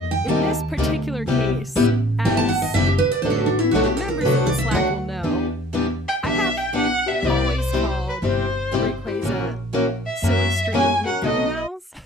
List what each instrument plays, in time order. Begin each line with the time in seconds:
Already playing: upright bass F2
0.11 steel-string acoustic guitar G5
0.27 upright bass D#2, steel-string acoustic guitar C3 G3 A#3 D#4 G4 A5
0.77 upright bass D2, steel-string acoustic guitar C3 G3 A#3 D#4 G4
1.26 upright bass C2, steel-string acoustic guitar C3 G3 B3 E4 G4
1.58 muted upright bass stroke
1.75 upright bass A1, steel-string acoustic guitar C3 G3 B3 E4 G4
2.25 upright bass G1, steel-string acoustic guitar C3 G3 B3 E4 G4 G5
2.37 steel-string acoustic guitar A5
2.49 steel-string acoustic guitar F#5
2.62 steel-string acoustic guitar D#5
2.74 upright bass F#1, steel-string acoustic guitar C3 G3 B3 E4 G4 E5
2.86 steel-string acoustic guitar G4
2.98 steel-string acoustic guitar B4
3.07 muted upright bass stroke
3.12 steel-string acoustic guitar D5
3.22 upright bass A1, steel-string acoustic guitar D3 F#3 A3 D4 F#4 A4 C5
3.30 steel-string acoustic guitar A4
3.40 steel-string acoustic guitar F#4
3.46 steel-string acoustic guitar D4
3.59 steel-string acoustic guitar E4
3.71 upright bass B1, steel-string acoustic guitar D3 F#3 A3 F#4
3.75 steel-string acoustic guitar D4 A4
3.84 steel-string acoustic guitar G4
3.97 steel-string acoustic guitar A4
4.08 steel-string acoustic guitar A#4
4.21 upright bass C2, steel-string acoustic guitar D3 B4
4.25 steel-string acoustic guitar F#3 A3 D4 F#4 A4
4.33 steel-string acoustic guitar C5
4.47 steel-string acoustic guitar D5
4.58 steel-string acoustic guitar E5
4.71 upright bass D2, steel-string acoustic guitar D3 F#3 A3 D4 F#4 F#5
4.75 steel-string acoustic guitar A4
5.23 upright bass E2, steel-string acoustic guitar E3 G3 B3 D4 E4 G4 B4
5.73 steel-string acoustic guitar E3 G3 B3 D4 E4 G4 B4
6.08 violin G5
6.23 upright bass B1, steel-string acoustic guitar E3 G3 B3 D4 E4 G4 B4, violin E5
6.57 violin G5
6.73 steel-string acoustic guitar E3 G3 B3 D4 E4 G4 B4, violin F#5
7.06 steel-string acoustic guitar B3 D4 G4, violin E5
7.23 upright bass C2, steel-string acoustic guitar C3 G3 C4 E4 G4
7.27 violin D5
7.58 violin C5
7.74 steel-string acoustic guitar C3 G3 C4 E4 G4
8.09 violin B4
8.22 upright bass G1, steel-string acoustic guitar C3 G3 C4 E4 G4, violin C5
8.74 steel-string acoustic guitar C3 G3 C4 E4 G4
9.07 steel-string acoustic guitar C4 E4 G4
9.23 upright bass A#1, steel-string acoustic guitar E3 A#3 C#4 F#4 A#4
9.74 steel-string acoustic guitar E3 A#3 C#4 F#4 A#4
10.06 violin E5
10.22 upright bass F#2, steel-string acoustic guitar E3 A#3 C#4 F#4 A#4, violin E5
10.74 steel-string acoustic guitar E3 A#3 C#4 F#4 A#4, violin G#5
11.06 steel-string acoustic guitar C#4 F#4 A#4, violin F#5
11.22 upright bass B1, steel-string acoustic guitar B2 D#3 F#3 A3 B3 D#4 F#4 A4, violin D#5
11.56 violin D#5